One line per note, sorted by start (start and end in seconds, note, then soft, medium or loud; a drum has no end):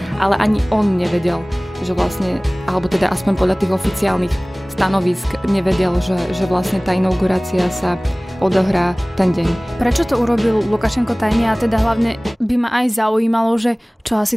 0.00 0.11 E1 medium
0.00 0.59 E3 medium
0.00 0.59 G#3 medium
0.00 0.12 B3 soft
0.00 0.35 B3 medium
0.00 0.13 E4 medium
0.00 0.12 G#4 medium
0.00 0.30 G#4 medium
0.00 0.30 B4 medium
0.00 0.57 B4 medium
0.00 0.31 C#5 medium
0.00 0.57 G#5 medium
0.00 0.57 E6 medium
0.00 high tom medium
0.12 0.34 C#2 medium
0.12 0.35 E3 medium
0.12 0.36 B3 medium
0.12 0.35 E4 medium
0.12 0.34 G#4 medium
0.12 mid tom medium
0.35 0.58 C#2 medium
0.35 0.58 B3 soft
0.35 0.59 E4 medium
0.35 0.58 G#4 medium
0.35 floor tom medium
0.46 floor tom medium
0.58 0.79 E1 medium
0.58 1.75 E2 medium
0.58 0.82 E3 medium
0.58 0.82 B3 medium
0.58 0.82 E4 medium
0.58 0.80 G#4 medium
0.58 2.43 B4 medium
0.58 4.28 G#5 medium
0.58 5.91 E6 medium
0.58 kick loud
0.58 closed hi-hat medium
0.81 1.02 E1 medium
0.81 2.67 E3 medium
0.81 1.04 B3 soft
0.81 1.05 E4 medium
0.81 1.05 G#4 medium
0.81 closed hi-hat medium
1.04 1.26 E1 medium
1.04 1.28 E3 medium
1.04 2.20 G#3 medium
1.04 1.29 B3 medium
1.04 1.28 E4 medium
1.04 1.26 G#4 medium
1.04 snare loud
1.04 closed hi-hat medium
1.28 1.49 C#2 medium
1.28 1.51 B3 soft
1.28 1.52 E4 medium
1.28 1.51 G#4 medium
1.28 closed hi-hat medium
1.50 1.72 E1 medium
1.50 1.74 E3 soft
1.50 1.75 B3 medium
1.50 1.74 E4 medium
1.50 1.73 G#4 medium
1.50 kick medium
1.50 closed hi-hat medium
1.74 1.96 E1 medium
1.74 1.97 B3 soft
1.74 1.98 E4 medium
1.74 1.98 G#4 medium
1.74 closed hi-hat medium
1.97 2.19 E1 medium
1.97 2.21 E3 medium
1.97 2.22 B3 medium
1.97 2.21 E4 medium
1.97 2.20 G#4 loud
1.97 kick medium
1.97 snare loud
1.97 closed hi-hat medium
2.21 2.42 B1 medium
2.21 2.45 G#3 medium
2.21 2.45 B3 soft
2.21 2.44 E4 medium
2.21 2.45 G#4 medium
2.21 closed hi-hat medium
2.43 2.65 C#2 medium
2.43 2.68 C#3 medium
2.43 2.68 E3 medium
2.43 2.69 C#4 medium
2.43 2.68 E4 medium
2.43 2.67 G#4 loud
2.43 5.91 C#5 medium
2.43 kick loud
2.43 closed hi-hat medium
2.68 2.89 C#2 medium
2.68 3.85 E3 medium
2.68 2.90 C#4 soft
2.68 2.91 E4 medium
2.68 2.92 G#4 medium
2.68 closed hi-hat medium
2.91 3.12 C#2 medium
2.91 3.15 C#3 medium
2.91 3.15 E3 medium
2.91 4.06 G#3 medium
2.91 3.15 C#4 medium
2.91 3.14 E4 medium
2.91 3.13 G#4 medium
2.91 snare loud
2.91 closed hi-hat medium
3.14 3.35 B1 medium
3.14 3.37 C#4 soft
3.14 3.38 E4 soft
3.14 3.38 G#4 medium
3.14 closed hi-hat medium
3.37 3.58 C#2 medium
3.37 3.61 E3 medium
3.37 3.62 C#4 medium
3.37 3.61 E4 medium
3.37 3.59 G#4 medium
3.37 kick medium
3.37 closed hi-hat medium
3.61 3.82 F#2 medium
3.61 3.84 C#4 soft
3.61 3.85 E4 medium
3.61 3.85 G#4 medium
3.61 closed hi-hat medium
3.84 4.05 C#2 medium
3.84 4.08 C#3 medium
3.84 4.08 E3 medium
3.84 4.09 C#4 medium
3.84 4.08 E4 medium
3.84 4.07 G#4 loud
3.84 kick medium
3.84 snare loud
3.84 closed hi-hat medium
4.08 4.28 G#1 medium
4.08 4.31 G#3 medium
4.08 4.31 C#4 soft
4.08 4.32 E4 medium
4.08 4.32 G#4 medium
4.08 closed hi-hat medium
4.30 4.52 C#2 medium
4.30 4.54 C#3 medium
4.30 4.55 E3 medium
4.30 4.55 A3 medium
4.30 4.54 C#4 medium
4.30 4.53 A4 medium
4.30 5.94 A5 medium
4.30 kick loud
4.30 closed hi-hat medium
4.54 4.76 C#2 medium
4.54 5.71 E3 medium
4.54 4.78 A3 medium
4.54 4.79 C#4 medium
4.54 4.78 A4 medium
4.54 closed hi-hat medium
4.78 4.99 C#2 medium
4.78 5.01 C#3 medium
4.78 5.02 E3 medium
4.78 5.02 A3 medium
4.78 5.01 C#4 medium
4.78 4.99 A4 medium
4.78 snare loud
4.78 closed hi-hat medium
5.01 5.22 B2 medium
5.01 5.24 A3 soft
5.01 5.25 C#4 medium
5.01 5.25 A4 medium
5.01 closed hi-hat medium
5.24 5.45 C#2 medium
5.24 5.48 E3 medium
5.24 5.48 A3 medium
5.24 5.48 C#4 medium
5.24 5.70 E4 medium
5.24 5.46 A4 medium
5.24 kick medium
5.24 closed hi-hat medium
5.47 5.69 C#2 medium
5.47 5.70 A3 soft
5.47 5.71 C#4 medium
5.47 5.71 A4 medium
5.47 closed hi-hat medium
5.71 5.92 C#2 medium
5.71 5.95 C#3 medium
5.71 5.95 E3 medium
5.71 5.95 A3 loud
5.71 5.95 C#4 medium
5.71 5.95 E4 medium
5.71 5.93 A4 loud
5.71 kick medium
5.71 snare loud
5.71 closed hi-hat medium
5.94 6.15 B1 medium
5.94 6.16 B2 medium
5.94 6.17 B3 medium
5.94 6.17 D#4 medium
5.94 6.18 F#4 medium
5.94 8.03 B4 medium
5.94 8.03 F#5 medium
5.94 8.03 D#6 medium
5.94 kick loud
5.94 closed hi-hat medium
6.17 6.39 B1 medium
6.17 6.41 B2 loud
6.17 6.41 F#3 medium
6.17 6.42 B3 loud
6.17 6.41 D#4 medium
6.17 6.39 F#4 loud
6.17 closed hi-hat loud
6.40 6.62 B1 medium
6.40 7.58 F#3 medium
6.40 6.63 B3 soft
6.40 6.63 D#4 soft
6.40 6.64 F#4 medium
6.40 closed hi-hat medium
6.63 6.85 B1 medium
6.63 6.87 B2 medium
6.63 6.88 F#3 medium
6.63 6.88 B3 medium
6.63 6.86 D#4 medium
6.63 6.85 F#4 medium
6.63 snare medium
6.63 closed hi-hat medium
6.86 7.08 A1 medium
6.86 7.10 B3 soft
6.86 7.11 D#4 soft
6.86 7.11 F#4 medium
6.86 closed hi-hat medium
7.10 7.32 B1 medium
7.10 7.34 F#3 medium
7.10 7.35 B3 medium
7.10 7.34 D#4 medium
7.10 7.32 F#4 medium
7.10 kick medium
7.10 closed hi-hat medium
7.33 7.55 E2 medium
7.33 7.57 B3 soft
7.33 7.58 D#4 soft
7.33 7.58 F#4 medium
7.33 closed hi-hat medium
7.58 7.79 B1 medium
7.58 7.81 B2 medium
7.58 7.82 F#3 medium
7.58 7.81 B3 medium
7.58 7.80 D#4 loud
7.58 7.78 F#4 medium
7.58 snare loud
7.58 closed hi-hat medium
7.80 8.02 D#2 medium
7.80 8.03 B3 soft
7.80 8.05 D#4 soft
7.80 8.04 F#4 medium
7.80 closed hi-hat medium
8.03 8.25 E1 medium
8.03 9.22 E2 medium
8.03 8.28 E3 medium
8.03 8.28 B3 medium
8.03 8.27 E4 medium
8.03 8.60 G#4 medium
8.03 8.25 G#4 medium
8.03 8.60 B4 medium
8.03 9.90 B4 medium
8.03 8.61 E5 medium
8.03 11.74 G#5 medium
8.03 12.36 E6 medium
8.03 kick loud
8.03 closed hi-hat medium
8.27 8.48 E1 medium
8.27 10.14 E3 medium
8.27 8.49 B3 soft
8.27 8.50 E4 medium
8.27 8.51 G#4 medium
8.27 closed hi-hat medium
8.49 8.71 E1 medium
8.49 8.74 E3 medium
8.49 9.66 G#3 medium
8.49 8.74 B3 medium
8.49 8.73 E4 medium
8.49 8.72 G#4 medium
8.49 snare loud
8.49 closed hi-hat medium
8.73 8.94 C#2 medium
8.73 8.96 B3 soft
8.73 8.97 E4 soft
8.73 8.97 G#4 medium
8.73 closed hi-hat medium
8.97 9.18 E1 medium
8.97 9.21 E3 medium
8.97 9.21 B3 medium
8.97 9.20 E4 medium
8.97 9.19 G#4 medium
8.97 kick medium
8.97 closed hi-hat medium
9.20 9.41 E1 medium
9.20 9.42 B3 soft
9.20 9.43 E4 medium
9.20 9.44 G#4 medium
9.20 closed hi-hat medium
9.43 9.65 E1 medium
9.43 9.67 E3 medium
9.43 9.68 B3 medium
9.43 9.68 E4 loud
9.43 9.59 G#4 medium
9.43 9.67 G#4 medium
9.43 9.59 B4 medium
9.43 9.59 E5 medium
9.43 kick medium
9.43 snare loud
9.43 closed hi-hat medium
9.67 9.88 B1 medium
9.67 9.91 G#3 medium
9.67 9.91 E4 medium
9.67 9.82 G#4 medium
9.67 9.91 G#4 medium
9.67 9.82 B4 medium
9.67 9.82 E5 medium
9.67 closed hi-hat medium
9.71 9.92 B3 soft
9.90 10.12 C#2 medium
9.90 10.14 C#3 medium
9.90 10.15 E3 medium
9.90 10.15 C#4 medium
9.90 10.15 E4 medium
9.90 10.47 G#4 medium
9.90 10.13 G#4 medium
9.90 10.47 C#5 medium
9.90 12.36 C#5 medium
9.90 10.47 E5 medium
9.90 kick loud
9.90 closed hi-hat medium
10.14 10.35 C#2 medium
10.14 11.31 E3 medium
10.14 10.38 C#4 soft
10.14 10.38 E4 medium
10.14 10.38 G#4 medium
10.14 closed hi-hat medium
10.37 10.58 C#2 medium
10.37 10.61 C#3 medium
10.37 10.62 E3 medium
10.37 11.53 G#3 medium
10.37 10.62 C#4 medium
10.37 10.61 E4 medium
10.37 10.60 G#4 medium
10.37 snare loud
10.37 closed hi-hat medium
10.60 10.81 B1 medium
10.60 10.84 C#4 soft
10.60 10.85 E4 soft
10.60 10.84 G#4 medium
10.60 closed hi-hat medium
10.84 11.05 C#2 medium
10.84 11.08 E3 medium
10.84 11.08 C#4 medium
10.84 11.08 E4 medium
10.84 11.07 G#4 medium
10.84 kick medium
10.84 closed hi-hat medium
11.08 11.28 F#2 medium
11.08 11.31 C#4 soft
11.08 11.31 E4 medium
11.08 11.31 G#4 medium
11.08 closed hi-hat medium
11.31 11.51 C#2 medium
11.31 11.54 C#3 medium
11.31 11.55 E3 loud
11.31 11.55 C#4 loud
11.31 11.55 E4 medium
11.31 11.45 G#4 medium
11.31 11.54 G#4 loud
11.31 11.45 C#5 medium
11.31 11.46 E5 medium
11.31 kick medium
11.31 snare loud
11.31 closed hi-hat medium
11.54 11.79 G#1 medium
11.54 11.78 G#3 medium
11.54 11.79 C#4 soft
11.54 11.79 E4 medium
11.54 11.68 G#4 medium
11.54 11.78 G#4 medium
11.54 11.68 C#5 medium
11.54 11.69 D#5 medium
11.54 closed hi-hat medium
11.77 11.98 C#2 medium
11.77 12.01 C#3 medium
11.77 12.02 E3 loud
11.77 12.02 A3 medium
11.77 12.01 C#4 loud
11.77 12.33 A4 medium
11.77 12.00 A4 loud
11.77 12.34 C#5 medium
11.77 12.34 E5 medium
11.77 12.36 A5 medium
11.77 kick loud
11.77 closed hi-hat medium
12.01 12.21 C#2 medium
12.01 12.36 E3 medium
12.01 12.24 A3 medium
12.01 12.24 C#4 medium
12.01 12.24 A4 medium
12.01 closed hi-hat medium
12.24 12.36 C#2 medium
12.24 12.36 C#3 medium
12.24 12.36 E3 medium
12.24 12.36 A3 medium
12.24 12.36 C#4 medium
12.24 12.36 A4 medium
12.24 snare loud
12.24 closed hi-hat medium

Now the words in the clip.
ale ani on nevedel, že vlastne alebo teda aspoň podľa tých oficiálnych stanovisk nevedel, že, že vlastne tá inaugurácia sa odohrá ten deň. Prečo to urobil Lukašenko tajne a teda hlavne by ma aj zaujímalo, že čo asi